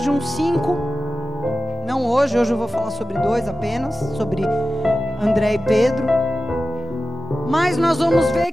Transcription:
Already playing: E2 B4 G#5
0.10 B2
0.55 D3
1.43 A2 C5
1.88 E3
2.31 G3 D5
2.73 E4 E5
3.15 D2 F5
3.59 A2
4.01 D3
4.43 A3 F5
4.85 C2 E5
5.25 G2 E5
5.66 C3 C5
6.08 E4 E5
6.49 E2 B4
6.91 B2
7.31 D3
7.71 B3
8.11 D2 C5

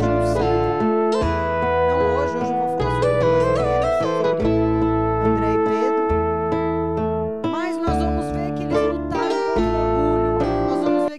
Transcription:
Already playing: A1
0.00 A3 D4 F4
0.35 G#4 B4
0.39 D3 F4 A4
0.80 A3
1.12 A4 C5
1.21 E2 E3 G#4 B4
1.62 B3
2.00 G#4
2.41 B3
2.79 B1 G#4 B4
3.02 B4 D5
3.20 E3 G#4 B4
3.40 A4 C5
3.55 B3 C5 E5
3.60 B4
3.64 D5
3.82 C5 E5
4.00 E3 A4
4.05 C5
4.23 G#4 B4
4.40 A1 A3
4.45 E4 A4
4.82 E4
5.25 A3
5.66 E4
6.09 E2 A3
6.52 E4
6.97 A3
7.44 E4
7.87 D2 D3
8.29 D2
8.70 D4 E4 F4 A4
8.75 D5
9.15 G4 A#4
9.22 F4 A4
9.30 G4 A#4
9.56 A1 A3 F4 A4
10.40 F3 D4 E4 E5
10.44 G4
10.84 D4 F4

